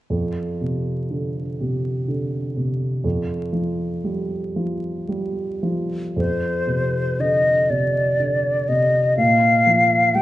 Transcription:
0.10 F2
0.61 C3
1.10 D3
1.61 C3
2.08 D3
2.57 C3
3.04 F2
3.53 F3
4.04 G3
4.56 F3
5.09 G3
5.63 F3
6.16 F2 C5
6.67 C3
7.19 D3 D#5
7.70 C3 D5
8.20 D3
8.68 C3 D#5
9.17 A#2 F5
9.67 F3
10.15 G3 G5

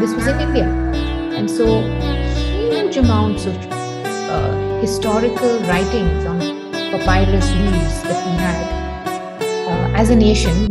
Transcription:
Already playing: E3 A3
0.18 B1 E3 B3
0.55 E3
0.92 E3 A3 D4
1.30 E3 E4
1.59 E4
1.64 B1 B2 D4
1.99 F#3 C#4
2.35 B2 D4
2.70 F#3 E4
3.02 F#2 B2 D4
3.36 F#2 F#3
3.70 B2 F#4
4.03 A3 G4
4.37 G1 G3
4.70 G3
5.03 G3 A4
5.36 G3 F#4
5.63 A4
5.71 D2 G3 G4
6.05 D2 G3
6.39 G3 D4
6.73 G3 E4
7.00 E4
7.05 F#1 F#3 D4
7.38 F#3 C#4
7.66 F#4
7.71 F#3 E4
8.04 F#3 F#4
8.36 C#2 F#3 E4
8.70 C#2 F#3
9.05 F#3 F#4
9.39 F#3 A4
9.73 B1 B3
10.08 F#4
10.43 B3 B4

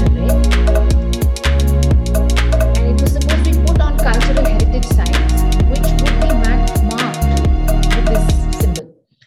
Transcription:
Already playing: A#3 F4 G#4 C#5
0.06 A#1, kick
0.29 cabasa, low woodblock
0.44 closed hi-hat
0.52 clap
0.67 closed hi-hat, low woodblock
0.75 cabasa, low woodblock
0.90 kick, closed hi-hat
1.13 closed hi-hat
1.22 kick, cabasa
1.36 closed hi-hat
1.45 C#2, clap
1.60 closed hi-hat
1.68 cabasa
1.83 closed hi-hat
1.91 A#1, kick
2.06 closed hi-hat
2.15 cabasa, low woodblock
2.30 closed hi-hat
2.37 clap
2.52 closed hi-hat, low woodblock
2.61 cabasa, low woodblock
2.75 closed hi-hat
2.83 C#2
2.99 closed hi-hat
3.06 kick, cabasa
3.21 closed hi-hat
3.30 clap
3.45 closed hi-hat
3.53 cabasa
3.67 A#1, closed hi-hat
3.76 D#1 D#3 D#4 F#4 F5, kick
3.99 cabasa, low woodblock
4.14 closed hi-hat
4.21 clap
4.37 closed hi-hat, low woodblock
4.45 cabasa, low woodblock
4.60 kick, closed hi-hat
4.83 closed hi-hat
4.91 A#1, kick, cabasa
5.06 closed hi-hat
5.14 clap
5.29 closed hi-hat
5.37 F#1, cabasa
5.52 closed hi-hat
5.60 D#1, kick
5.76 closed hi-hat
5.84 cabasa, low woodblock
5.99 closed hi-hat
6.07 clap
6.22 closed hi-hat, low woodblock
6.30 cabasa, low woodblock
6.44 closed hi-hat
6.68 closed hi-hat
6.75 kick, cabasa
6.91 closed hi-hat
6.99 clap
7.14 closed hi-hat
7.21 C#2, cabasa
7.37 closed hi-hat
7.45 D#1, kick
7.68 cabasa, low woodblock
7.83 closed hi-hat
7.91 clap
8.07 closed hi-hat, low woodblock
8.15 cabasa, low woodblock
8.29 kick, closed hi-hat
8.53 closed hi-hat
8.60 kick, cabasa
8.76 closed hi-hat

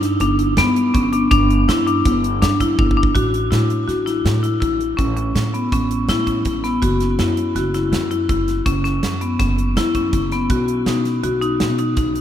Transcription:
Already playing: G2
0.03 snare, closed hi-hat
0.20 G1 D4, closed hi-hat
0.39 closed hi-hat
0.57 G2 B3, snare, closed hi-hat
0.76 closed hi-hat
0.94 G1 C#4, kick, closed hi-hat
1.13 D4, closed hi-hat
1.31 G1 D4, kick, closed hi-hat
1.50 closed hi-hat
1.68 G2 E4, snare, closed hi-hat
1.87 D4, closed hi-hat
2.05 G1, kick, closed hi-hat
2.24 closed hi-hat
2.42 G2 D4, snare, closed hi-hat
2.60 E4, kick, closed hi-hat
2.79 G1 D4, kick
2.91 kick
2.97 D4
3.03 kick
3.15 A1 F#4, kick, closed hi-hat
3.34 closed hi-hat
3.51 A2 E4, snare, closed hi-hat
3.70 closed hi-hat
3.88 A1 F#4, snare, closed hi-hat
4.06 E4, snare, closed hi-hat
4.25 A2, snare, closed hi-hat
4.43 E4, closed hi-hat
4.61 A1 E4, kick, closed hi-hat
4.81 closed hi-hat
4.97 A1 C#4, kick, closed hi-hat
5.16 C#4, closed hi-hat
5.35 A2, snare, closed hi-hat
5.54 B3, closed hi-hat
5.72 A1 C#4, kick, closed hi-hat
5.91 closed hi-hat
6.08 A2 E4, snare, closed hi-hat
6.27 C#4, kick, closed hi-hat
6.45 A1, kick, closed hi-hat
6.64 B3, snare, closed hi-hat
6.82 F#1 F#4, kick, closed hi-hat
7.00 snare, closed hi-hat
7.19 F#2 E4, snare, closed hi-hat
7.37 closed hi-hat
7.55 F#1 F#4, snare, closed hi-hat
7.74 E4, snare, closed hi-hat
7.92 F#2, snare, closed hi-hat
8.11 E4, closed hi-hat
8.29 F#1 E4, kick, closed hi-hat
8.48 snare, closed hi-hat
8.66 F#1 C#4, kick, closed hi-hat
8.84 C#4, snare, closed hi-hat
9.03 F#2, snare, closed hi-hat
9.21 B3, closed hi-hat
9.39 F#1 C#4, kick, snare, closed hi-hat
9.58 closed hi-hat
9.75 F#2 E4, snare, closed hi-hat
9.95 C#4, kick, closed hi-hat
10.13 F#1, kick, closed hi-hat
10.32 B3, snare, closed hi-hat
10.50 B1 F#4, kick, closed hi-hat
10.68 closed hi-hat
10.86 B2 D#4, snare, closed hi-hat
11.05 snare, closed hi-hat
11.23 B1 F#4, closed hi-hat
11.41 D#4, closed hi-hat
11.60 B2, snare, closed hi-hat
11.78 D#4, closed hi-hat
11.97 B1 D#4, kick, closed hi-hat
12.15 closed hi-hat

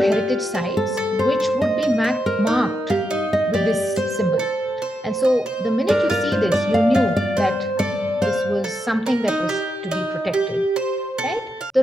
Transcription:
Already playing: D4 G4
0.12 F4
0.55 C5
0.77 A4
0.97 A4
1.19 C5
1.40 C5
1.62 D#5
1.83 D#5
2.04 C5
2.26 A#4
2.47 D#4
2.90 G4 F5
3.11 D#4
3.33 D#5
3.54 G4 D5
3.96 C5
4.39 A4
4.82 C5
5.25 D#5
5.46 C5
5.89 D4 A#4
6.10 F4 A#4
6.32 C5
6.52 D4 D5
6.74 F5
6.95 F4 F5
7.17 D5
7.37 C5
7.79 A4 D5
8.22 C5 F5
8.64 A4
9.06 A#4
9.28 D#4
9.49 G4
9.91 D#4
10.34 G4
10.76 C5
11.18 A4
11.61 F5

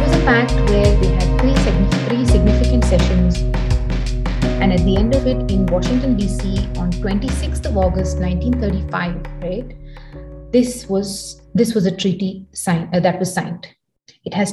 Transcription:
Already playing: G1 C3 A#3 C4 D#4 A#4 C5 D#5
0.12 snare, closed hi-hat, darbuka tek
0.32 darbuka tek
0.49 G1, closed hi-hat
0.67 closed hi-hat, darbuka tek
0.84 G1, kick, closed hi-hat, darbuka tek
1.02 closed hi-hat, darbuka tek
1.20 closed hi-hat
1.39 darbuka tek
1.55 snare, closed hi-hat, darbuka tek
1.74 darbuka tek
1.92 snare, closed hi-hat
2.10 darbuka tek
2.25 B1 B2 B3, kick, closed hi-hat, darbuka tek
2.29 F#4 D#5
2.46 snare, darbuka tek
2.64 closed hi-hat
2.82 snare, darbuka tek
2.99 snare, closed hi-hat, darbuka tek
3.19 darbuka tek
3.35 F#1, closed hi-hat
3.54 snare, darbuka tek
3.71 kick, closed hi-hat, darbuka tek
3.90 snare, darbuka tek
4.06 closed hi-hat
4.26 snare, darbuka tek
4.42 B2 B3 F#4 D#5, snare, closed hi-hat, darbuka tek
4.62 darbuka tek
4.78 F#1, kick, closed hi-hat
4.96 kick, darbuka tek
5.13 B2 B3 F#4 D#5, kick, closed hi-hat, darbuka tek
5.33 darbuka tek
5.49 kick, closed hi-hat
5.68 darbuka tek
5.85 snare, closed hi-hat, darbuka tek
6.04 darbuka tek
6.21 F#1, closed hi-hat
6.39 closed hi-hat, darbuka tek
6.56 kick, closed hi-hat, darbuka tek
6.75 closed hi-hat, darbuka tek
6.92 closed hi-hat
7.11 darbuka tek
7.28 C#2, snare, closed hi-hat, darbuka tek
7.46 darbuka tek
7.64 D2, closed hi-hat
7.82 kick, darbuka tek
7.97 D3 D4, darbuka tek
8.01 F#4 C#5
8.17 darbuka tek
8.53 darbuka tek
8.70 darbuka tek
8.89 darbuka tek
9.07 D1
9.25 darbuka tek
9.42 darbuka tek
9.61 darbuka tek
9.78 D1
9.97 darbuka tek
10.13 A1 D3 D4 F#4 C#5, darbuka tek
10.32 darbuka tek
10.66 darbuka tek
10.84 D3 D4 F#4 C#5, darbuka tek
11.04 darbuka tek
11.39 darbuka tek
11.56 darbuka tek
11.75 darbuka tek
11.93 D1
12.11 darbuka tek
12.27 D2, darbuka tek
12.47 darbuka tek
12.83 darbuka tek
12.98 darbuka tek
13.18 darbuka tek
13.53 darbuka tek

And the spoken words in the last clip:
was a pact where they had three, signif- three significant sessions. And at the end of it, in Washington, D.C., on 26th of August, 1935, right, this was, this was a treaty signed, uh, that was signed. It has